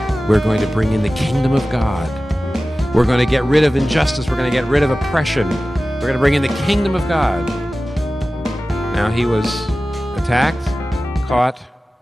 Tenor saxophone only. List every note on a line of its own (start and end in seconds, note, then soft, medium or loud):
0.00 0.11 G4 medium
0.10 0.34 F4 loud
0.35 0.80 D#4 loud
0.85 1.11 D4 medium
1.09 1.33 C4 medium
1.34 2.09 C4 medium
2.07 2.59 C#4 medium
2.58 2.82 D#4 medium
2.81 3.07 F4 medium
3.05 3.79 G4 medium
4.05 4.15 D#4 medium
4.29 4.74 F4 loud
4.77 5.00 G4 loud
5.04 5.14 G4 medium
5.29 5.79 F4 loud
5.78 6.27 D#4 loud
6.25 6.74 C#4 medium
6.76 7.02 C#4 medium
7.00 7.74 F4 loud
7.73 7.98 D4 medium
7.97 8.43 D#4 medium
8.69 9.22 F4 medium
9.20 9.44 A4 medium
9.46 9.70 A4 loud
9.69 10.19 G#4 medium
10.18 10.42 F4 medium
10.43 11.12 F4 medium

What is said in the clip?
We're going to bring in the kingdom of God. We're going to get rid of injustice. We're going to get rid of oppression. We're going to bring in the kingdom of God. Now he was attacked, caught,